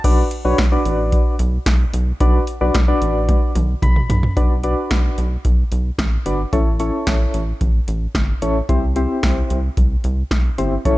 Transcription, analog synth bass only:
0.04 0.23 B1 loud
0.45 0.54 B1 medium
0.58 0.77 B1 loud
0.85 1.14 A1 medium
1.39 1.58 B1 loud
1.66 1.85 B1 loud
1.93 2.12 B1 loud
2.21 2.39 B1 loud
2.61 2.70 B1 medium
2.75 2.94 B1 loud
3.02 3.30 A1 medium
3.56 3.74 B1 loud
3.82 4.01 B1 loud
4.10 4.29 B1 loud
4.37 4.75 B1 loud
4.91 5.10 B1 medium
5.18 5.37 B1 loud
5.45 5.64 B1 loud
5.72 5.91 B1 loud
5.99 6.18 A1 medium
6.26 6.45 G1 medium
6.53 6.91 A1 loud
7.07 7.26 A1 loud
7.34 7.53 A1 loud
7.61 7.80 A1 loud
7.88 8.07 A1 loud
8.15 8.34 G1 medium
8.42 8.61 A1 medium
8.69 9.07 C2 loud
9.23 9.42 C2 loud
9.50 9.69 C2 loud
9.77 9.96 C2 medium
10.04 10.23 C2 loud
10.31 10.50 B1 medium
10.58 10.77 G1 loud
10.85 10.97 A1 loud

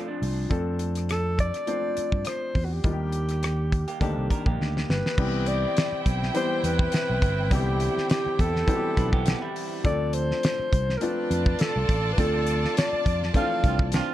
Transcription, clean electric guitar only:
0.08 0.49 F3 soft
0.08 0.48 D4 medium
3.88 4.01 A#3 medium
3.88 4.00 G4 medium
4.01 4.29 C4 medium
4.01 4.29 A4 medium
4.31 4.46 D4 soft
4.31 4.45 A#4 medium
4.47 5.15 A#3 medium
4.47 5.15 G4 medium
8.97 9.12 D4 medium
8.97 9.12 B4 medium
9.12 9.41 B3 medium
9.12 9.40 G4 medium
9.42 9.82 G3 medium
9.42 9.82 E4 medium

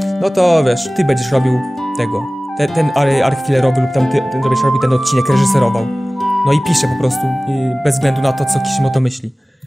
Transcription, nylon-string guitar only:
0.00 2.68 G3 medium
0.00 1.32 D4 soft
0.00 0.85 G4 soft
0.37 1.30 B3 soft
0.85 1.31 G4 medium
1.31 2.77 B3 soft
1.31 1.76 D4 soft
1.31 2.78 G4 soft
1.77 2.78 D4 soft
2.68 5.31 F3 medium
3.11 3.98 C4 soft
3.55 3.99 F4 medium
3.99 4.41 A3 soft
3.99 5.40 C4 medium
3.99 5.41 F4 medium
4.43 5.40 A3 medium
5.32 8.48 G3 medium
5.78 6.64 B3 soft
6.20 6.65 G4 medium
6.65 8.12 B3 soft
6.65 7.10 D4 soft
6.65 8.94 G4 medium
7.10 8.98 D4 soft
8.01 8.98 C3 medium
8.48 8.98 G3 soft
8.95 8.98 G4 medium

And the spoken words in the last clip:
no to wiesz, ty będziesz robił tego. Te, ten ar- arch filerowy lub tam ty ten, będziesz robił ten odcinek, reżyserował. No i pisze po prostu y, bez względu na to, co Kishimoto myśli.